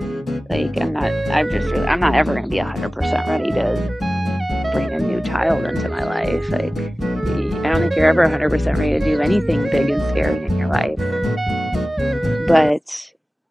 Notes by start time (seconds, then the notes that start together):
Already playing: G#4
0.00 C#2 C#3 E3 G#3 B3 C#4 E4 G#4
0.26 C#3 E3 G#3 B3 C#4 E4 G#4
0.50 G#1 C#3 E3 G#3 B3 C#4 E4 G#4
0.76 C#3 E3 G#3 B3 C#4 E4 G#4
1.00 A1 C#3 E3 G#3 A3 C#4 E4 G#4 A4 C#5
1.25 C#3 E3 G#3 A3 C#4 E4 G#4 A4
1.40 B4
1.50 E1 C#3 E3 G#3 A3 C#4 E4 G#4 A4
1.66 A4
1.75 C#3 E3 G#3 A3 C#4 E4 G#4 A4
1.90 F#4
2.01 B1 B2 D#3 F#3 A3 B3 D#4 F#4 A4
2.26 B2 D#3 F#3 A3 B3 D#4 F#4 A4
2.50 F#1 B2 D#3 F#3 A3 B3 D#4 F#4 A4
2.75 B2 D#3 F#3 A3 B3 D#4 F#4 A4
3.00 E2 E3 G#3 B3 D#4 G#4 F#5
3.25 E3 G#3 B3 D#4 G#4
3.39 E5
3.50 B1 E3 G#3 B3 D#4 G#4
3.65 D#5
3.76 E3 G#3 B3 D#4 G#4
3.89 B4
4.00 F#2 C#3 E3 F#3 A3 C#4 E4 F#4 A4 G#5
4.25 C#3 E3 F#3 A3 C#4 E4 F#4 A4
4.40 F#5
4.49 C#2 C#3 E3 F#3 A3 C#4 E4 F#4 A4
4.64 E5
4.74 C#3 E3 F#3 A3 C#4 E4 F#4 A4
4.89 C#5
4.99 B1 B2 D#3 F#3 A3 B3 D#4 F#4 A4 D#5
5.24 B2 D#3 F#3 A3 B3 D#4 F#4 A4
5.39 C#5
5.50 C#2 B2 D#3 F#3 A3 B3 D#4 F#4 A4
5.65 B4
5.74 D#2 B2 D#3 F#3 A3 B3 D#4 F#4 A4
5.89 G#4
5.99 E2 E3 G#3 B3 D#4 G#4
6.24 F#1 E3 G#3 B3 D#4 G#4
6.48 G#1 E3 G#3 B3 D#4 G#4
6.73 A1 E3 G#3 B3 D#4
6.77 G#4
6.99 B1 B2 D#3 F#3 A3 B3 D#4 F#4 A4 B4
7.16 A4
7.23 C#2 B2 D#3 F#3 A3 B3 D#4 A4
7.27 F#4
7.41 G#4
7.49 D#2 B2 D#3 F#3 A3 B3 D#4 F#4 A4
7.53 A4
7.66 B4
7.73 F#2 B2 D#3 F#3 A3 B3 D#4 F#4 A4
7.91 C#5
7.98 E2 E3 B3 D4 G#4 B4
8.15 B4
8.23 C#2 E3 B3 D4 G#4 B4
8.48 B1 E3 B3 D4 G#4 B4
8.74 G#1 E3 B3 D4 G#4 B4
8.99 F#1 C#3 E3 F#3 A#3 C#4 E4 F#4 A#4 C#5
9.12 B4, muted upright bass stroke
9.23 G#1 C#3 E3 F#3 A#3 C#4 E4 F#4 A#4
9.41 A#4
9.48 A#1 C#3 E3 F#3 A#3 C#4 E4 F#4 B4
9.52 A#4
9.62 C#5, muted upright bass stroke
9.72 C#2 C#3 E3 F#3 A#3 C#4 E4 F#4 A#4
9.90 D#5
9.97 B1 B2 D#3 F#3 A3 B3 D#4 F#4
10.01 A4
10.15 C#5
10.22 D#2 B2 D#3 F#3 A3 B3 D#4 F#4 A4
10.48 F#2 B2 D#3 F#3 A3 B3 D#4 F#4 A4
10.72 G#2 B2 D#3 F#3 A3 B3 D#4 F#4 A4
10.87 muted upright bass stroke
10.97 F#2 B2 D#3 F#3 A3 B3 D#4 F#4 A4 B4
11.12 B4
11.22 A2 B2 D#3 F#3 A3 B3 D#4 F#4 A4
11.37 F#5
11.47 F#2 B2 D#3 F#3 A3 B3 D#4 F#4 A4
11.72 D#2 B2 D#3 F#3 A3 B3 D#4 F#4 A4 D#5
11.97 C#2 C#3 E3 G#3 B3 C#4 E4 G#4 C#5
12.13 B4
12.23 A1 C#3 E3 G#3 B3 C#4 E4 G#4
12.37 muted upright bass stroke
12.47 B1 C#3 E3 G#3 B3 C#4 E4 G#4